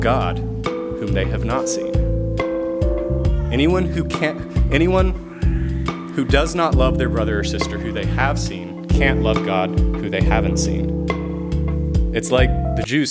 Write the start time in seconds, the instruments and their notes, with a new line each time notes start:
Already playing: fingered electric bass A1, tine electric piano G3 B3 C4 A4
0.21 closed hi-hat
0.64 tine electric piano E4 B4, cross-stick, closed hi-hat
0.91 muted fingered electric bass stroke
1.07 fingered electric bass B1, closed hi-hat
1.50 tine electric piano E4 C5, closed hi-hat
1.94 fingered electric bass A1, kick, closed hi-hat
2.37 tine electric piano E4 C5, cross-stick, closed hi-hat
2.81 tine electric piano F4 D5, kick, closed hi-hat
3.10 fingered electric bass C2
3.25 fingered electric bass D2, kick, closed hi-hat
3.70 tine electric piano F3 C4 E4, closed hi-hat
3.94 closed hi-hat
4.12 cross-stick, closed hi-hat
4.39 muted fingered electric bass stroke
4.56 fingered electric bass B1, kick, cross-stick, closed hi-hat
4.98 kick, closed hi-hat
5.42 fingered electric bass C2, tine electric piano F3 C4 E4, kick, closed hi-hat
5.69 closed hi-hat
5.86 cross-stick, closed hi-hat
6.29 kick, closed hi-hat
6.56 closed hi-hat
6.71 fingered electric bass D2, tine electric piano F3 D4 E4, kick, closed hi-hat
6.77 tine electric piano C5
7.17 closed hi-hat
7.59 cross-stick, closed hi-hat
8.03 fingered electric bass A1, closed hi-hat
8.46 closed hi-hat
8.89 fingered electric bass C2, tine electric piano F3 D4, kick, closed hi-hat
8.95 tine electric piano E4 A4
9.34 cross-stick, closed hi-hat
9.77 kick, closed hi-hat
10.21 fingered electric bass D2, tine electric piano F3 D4 E4, kick, closed hi-hat
10.27 tine electric piano B4
10.65 closed hi-hat
11.08 cross-stick, closed hi-hat
11.52 fingered electric bass D2, closed hi-hat
11.94 kick, closed hi-hat
12.38 fingered electric bass C2, tine electric piano F5, kick, closed hi-hat
12.65 tine electric piano E5